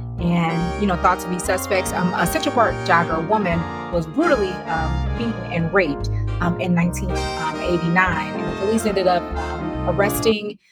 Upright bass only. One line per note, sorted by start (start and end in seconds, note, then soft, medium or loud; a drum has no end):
0.00 0.18 A#1 medium
0.18 0.59 D#2 loud
0.60 1.01 C#2 loud
1.02 1.28 D#2 medium
1.32 muted upright bass stroke soft
1.44 1.84 F2 loud
1.87 2.27 G2 loud
2.27 2.67 G#2 loud
2.69 3.09 A#2 loud
3.11 3.51 G2 loud
3.51 3.91 F2 loud
3.93 4.33 D#2 loud
4.34 4.75 D2 medium
4.76 5.16 C2 loud
5.17 5.57 A#1 medium
5.59 5.99 G1 loud
6.00 6.40 G#1 loud
6.41 6.82 A#1 medium
6.82 7.22 C2 loud
7.22 7.64 D2 loud
7.65 8.05 D#2 medium
8.07 8.47 G2 loud
8.47 8.88 F2 loud
8.88 9.29 D#2 loud
9.31 9.71 D2 loud
9.73 10.13 C2 medium
10.14 10.32 A#1 loud